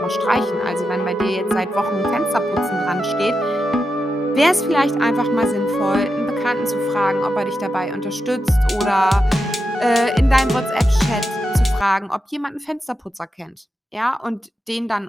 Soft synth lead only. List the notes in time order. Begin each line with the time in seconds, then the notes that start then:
0.03 C#5
0.24 B4
1.72 D5
2.57 F#5
2.99 E5
3.20 E5
3.41 D5
5.10 B4
5.73 C#5
5.95 D5
6.30 C#5
6.37 B4
6.79 B4
8.48 F#5
9.33 G#5
9.75 F#5
10.17 E5
10.95 A5
11.01 G#5
11.44 F#5